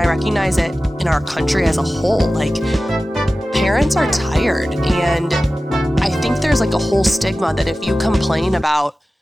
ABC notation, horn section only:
X:1
M:4/4
L:1/16
Q:1/4=111
K:Ador
V:1 name="Horn section"
z16 | z3 [A,CGc] [DBd] [CEAe] z [DBd] z [A,CGc] [A,CGc] z2 [E,A,CA]2 z | z3 [C,F,A,F] [F,A,EA] [C,F,A,F] z [C,F,A,F] z2 [F,A,EA] z2 [A,CFc]2 z | z16 |]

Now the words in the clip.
I recognize it in our country as a whole. Like parents are tired. And I think there's like a whole stigma that if you complain about